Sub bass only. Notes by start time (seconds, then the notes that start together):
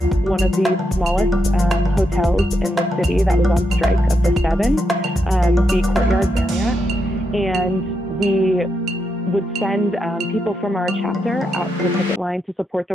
0.11 G1
0.38 G1
0.91 D1
1.44 G1
2.24 D#1
2.51 D#1
3.04 A#1
3.84 A#1
4.36 D#1
4.63 D#1
5.16 A#1
5.69 D#1
5.96 A#1
6.22 A#1